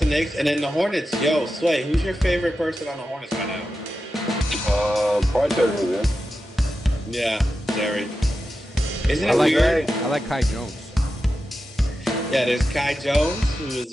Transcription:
0.02 kick medium
0.02 crash medium
0.58 crash medium
1.12 snare loud
1.12 crash medium
1.67 crash medium
1.94 kick medium
2.21 kick loud
2.21 crash soft
2.77 crash medium
3.31 snare loud
3.31 crash medium
3.73 snare soft
3.86 crash medium
4.14 snare medium
4.28 snare medium
4.41 kick loud
4.41 crash loud
4.41 tambourine medium
4.68 kick medium
4.96 open hi-hat medium
4.96 tambourine loud
5.22 kick medium
5.22 tambourine medium
5.50 snare loud
5.50 open hi-hat medium
5.77 tambourine medium
5.92 snare soft
6.04 kick medium
6.04 open hi-hat medium
6.04 tambourine loud
6.31 tambourine medium
6.58 kick loud
6.58 open hi-hat medium
6.58 tambourine medium
6.86 kick medium
7.13 open hi-hat medium
7.13 tambourine medium
7.40 kick medium
7.40 tambourine medium
7.68 snare loud
7.68 open hi-hat medium
8.10 snare soft
8.22 kick medium
8.22 open hi-hat medium
8.22 tambourine loud
8.50 tambourine medium
8.77 kick loud
8.77 tambourine medium
8.77 crash loud
9.05 kick medium
9.32 open hi-hat medium
9.32 tambourine medium
9.59 kick medium
9.59 tambourine medium
9.87 snare loud
9.87 open hi-hat medium
10.14 tambourine medium
10.41 kick medium
10.41 open hi-hat medium
10.41 tambourine loud
10.68 tambourine medium
10.97 kick loud
10.97 open hi-hat medium
10.97 tambourine medium
11.24 kick medium
11.51 open hi-hat medium
11.51 tambourine loud
11.78 kick medium
11.78 tambourine medium
12.06 snare loud
12.06 open hi-hat medium
12.06 tambourine soft
12.33 tambourine medium
12.48 snare soft
12.60 kick medium
12.60 open hi-hat medium
12.60 tambourine medium
12.89 tambourine medium
13.14 kick loud
13.14 crash loud
13.14 tambourine medium
13.42 kick medium
13.70 open hi-hat medium
13.70 tambourine medium

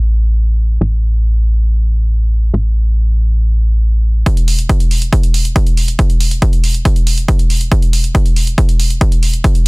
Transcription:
0.00 0.79 A1 medium
0.81 2.51 A1 medium
2.54 4.24 A1 medium
4.26 kick loud
4.26 closed hi-hat medium
4.37 closed hi-hat medium
4.48 open hi-hat loud
4.59 closed hi-hat medium
4.69 kick loud
4.69 closed hi-hat medium
4.80 closed hi-hat medium
4.91 open hi-hat medium
5.02 closed hi-hat medium
5.13 kick loud
5.13 closed hi-hat medium
5.23 closed hi-hat medium
5.34 open hi-hat loud
5.45 closed hi-hat medium
5.56 kick loud
5.56 closed hi-hat medium
5.67 closed hi-hat medium
5.77 open hi-hat medium
5.88 closed hi-hat medium
5.99 kick loud
5.99 closed hi-hat medium
6.10 closed hi-hat soft
6.20 open hi-hat loud
6.31 closed hi-hat medium
6.42 kick loud
6.42 closed hi-hat medium
6.53 closed hi-hat medium
6.64 open hi-hat loud
6.74 closed hi-hat soft
6.85 kick loud
6.85 closed hi-hat medium
6.96 closed hi-hat medium
7.07 open hi-hat loud
7.18 closed hi-hat medium
7.28 kick loud
7.28 closed hi-hat medium
7.39 closed hi-hat medium
7.50 open hi-hat medium
7.61 closed hi-hat medium
7.72 kick loud
7.72 closed hi-hat medium
7.82 closed hi-hat medium
7.93 open hi-hat loud
8.04 closed hi-hat medium
8.15 kick loud
8.15 closed hi-hat medium
8.26 closed hi-hat soft
8.36 open hi-hat loud
8.47 closed hi-hat soft
8.58 kick loud
8.58 closed hi-hat medium
8.69 closed hi-hat medium
8.80 open hi-hat loud
8.90 closed hi-hat soft
9.01 kick loud
9.01 closed hi-hat medium
9.12 closed hi-hat medium
9.23 open hi-hat loud
9.34 closed hi-hat soft
9.44 kick loud
9.44 closed hi-hat medium
9.55 closed hi-hat soft

